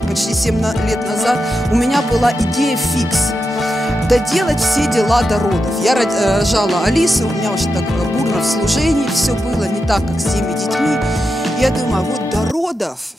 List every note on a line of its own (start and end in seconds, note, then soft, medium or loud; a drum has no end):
0.00 0.13 E2 medium
0.00 0.72 C3 medium
0.00 0.74 G3 medium
0.00 0.74 A3 medium
0.00 0.78 E4 medium
0.00 0.72 G4 medium
0.00 0.78 G4 medium
0.00 0.78 C5 medium
0.00 0.74 E5 medium
0.00 high conga medium
0.00 low conga medium
0.00 shaker soft
0.16 shaker soft
0.33 kick medium
0.46 0.68 E2 medium
0.46 kick medium
0.46 low conga medium
0.46 shaker medium
0.62 shaker soft
0.74 0.87 A1 medium
0.74 5.47 D3 medium
0.74 1.17 A3 medium
0.74 3.11 B3 medium
0.74 1.17 A4 medium
0.74 5.48 A4 medium
0.74 1.18 D5 medium
0.74 1.18 F#5 medium
0.74 kick loud
0.74 shaker soft
0.92 high conga medium
0.92 shaker soft
1.06 shaker medium
1.18 3.09 A3 medium
1.18 3.10 A4 medium
1.18 shaker soft
1.23 3.11 D5 medium
1.23 3.12 F#5 medium
1.35 low conga medium
1.35 shaker soft
1.51 1.61 A1 medium
1.65 1.76 A1 medium
1.65 kick loud
1.65 high conga medium
1.65 shaker medium
1.81 shaker soft
1.94 snare medium
1.94 shaker soft
2.11 2.21 A1 medium
2.11 shaker soft
2.24 low conga medium
2.24 shaker medium
2.40 2.50 E2 medium
2.40 high conga medium
2.40 shaker soft
2.54 shaker soft
2.84 3.06 E2 medium
2.84 shaker medium
2.99 low conga medium
2.99 shaker soft
3.12 3.25 A1 medium
3.12 3.55 A3 medium
3.12 12.51 A3 medium
3.12 3.55 A4 medium
3.12 3.56 D5 medium
3.12 3.56 F#5 medium
3.12 kick loud
3.12 low conga medium
3.12 shaker soft
3.29 high conga medium
3.29 shaker soft
3.43 shaker medium
3.56 4.58 A3 medium
3.56 4.59 A4 medium
3.56 4.60 D5 medium
3.56 low conga medium
3.56 shaker soft
3.62 4.61 F#5 medium
3.73 shaker soft
3.89 3.99 A1 medium
4.02 4.14 A1 medium
4.02 kick loud
4.02 high conga medium
4.02 low conga medium
4.02 shaker medium
4.18 shaker soft
4.32 snare medium
4.32 shaker soft
4.48 4.58 A1 medium
4.48 shaker soft
4.61 5.18 A3 medium
4.61 5.18 A4 medium
4.61 5.19 D5 medium
4.61 5.19 F#5 medium
4.61 kick medium
4.61 shaker medium
4.78 4.88 E2 medium
4.78 high conga medium
4.78 low conga medium
4.78 shaker soft
4.92 low conga medium
4.92 shaker soft
5.08 kick loud
5.08 shaker soft
5.20 5.43 E2 medium
5.20 5.47 A3 medium
5.20 5.48 A4 medium
5.20 5.48 D5 medium
5.20 5.49 E5 medium
5.20 kick medium
5.20 shaker medium
5.38 shaker soft
5.50 5.63 A1 medium
5.50 10.22 C3 medium
5.50 5.92 A3 medium
5.50 5.93 E4 medium
5.50 10.22 G4 medium
5.50 5.93 G4 medium
5.50 5.94 C5 medium
5.50 kick loud
5.50 high bongo medium
5.50 low conga medium
5.50 shaker soft
5.67 high conga medium
5.67 shaker soft
5.81 high bongo medium
5.81 shaker medium
5.93 7.84 A3 medium
5.93 7.85 E4 medium
5.93 7.86 G4 medium
5.93 shaker soft
6.00 7.87 E5 medium
6.11 shaker soft
6.27 6.37 A1 medium
6.27 high bongo soft
6.40 6.52 G1 medium
6.40 kick loud
6.40 high conga medium
6.40 low conga medium
6.40 shaker medium
6.56 high bongo medium
6.56 shaker soft
6.70 snare medium
6.70 shaker soft
6.85 6.96 A1 medium
6.85 shaker soft
7.00 high bongo soft
7.00 shaker medium
7.16 7.26 E2 medium
7.16 high conga medium
7.16 shaker soft
7.29 high bongo medium
7.29 low conga medium
7.29 shaker soft
7.59 7.81 E2 medium
7.59 shaker medium
7.75 high bongo soft
7.75 low conga medium
7.75 shaker soft
7.88 8.00 A1 medium
7.88 8.30 A3 medium
7.88 8.30 E4 medium
7.88 8.31 G4 medium
7.88 8.31 C5 medium
7.88 kick loud
7.88 shaker soft
8.04 high bongo medium
8.04 high conga medium
8.04 shaker soft
8.19 low conga medium
8.19 shaker medium
8.32 10.22 A3 medium
8.32 10.23 E4 medium
8.32 low conga medium
8.32 shaker soft
8.36 10.24 G4 medium
8.36 10.25 E5 medium
8.48 high bongo medium
8.48 shaker soft
8.64 8.74 A1 medium
8.77 8.90 G1 medium
8.77 kick medium
8.77 high bongo medium
8.77 high conga medium
8.77 shaker medium
8.94 shaker soft
9.08 snare medium
9.08 low conga medium
9.08 shaker soft
9.23 9.33 A1 medium
9.23 high bongo medium
9.23 shaker soft
9.38 kick medium
9.38 shaker medium
9.53 9.63 E2 medium
9.53 high bongo medium
9.53 high conga medium
9.53 low conga medium
9.53 shaker soft
9.68 shaker soft
9.83 kick medium
9.97 10.19 E2 medium
9.97 kick medium
9.97 high bongo soft
9.97 low conga medium
9.97 shaker medium
10.13 shaker soft
10.25 10.38 A1 medium
10.25 12.51 B2 medium
10.25 10.67 A3 medium
10.25 12.51 D4 medium
10.25 10.68 A4 medium
10.25 10.69 D5 medium
10.25 10.69 F#5 medium
10.25 kick loud
10.25 high bongo medium
10.25 shaker soft
10.42 high conga medium
10.42 shaker soft
10.56 shaker medium
10.69 12.51 A3 medium
10.69 12.51 A4 medium
10.69 high bongo medium
10.69 shaker soft
10.73 12.51 D5 medium
10.73 12.51 F#5 medium
10.86 low conga medium
10.86 shaker soft
11.02 11.12 A1 medium
11.02 high bongo medium
11.15 11.27 A1 medium
11.15 kick medium
11.15 high conga medium
11.15 shaker medium
11.31 shaker soft
11.45 snare medium
11.45 high bongo medium
11.45 shaker soft
11.61 11.71 A1 medium
11.61 shaker soft
11.75 high bongo medium
11.75 low conga medium
11.75 shaker medium
11.90 12.01 E2 medium
11.90 high conga medium
11.90 shaker soft
12.04 shaker soft
12.21 high bongo soft
12.34 12.51 E2 medium
12.34 shaker medium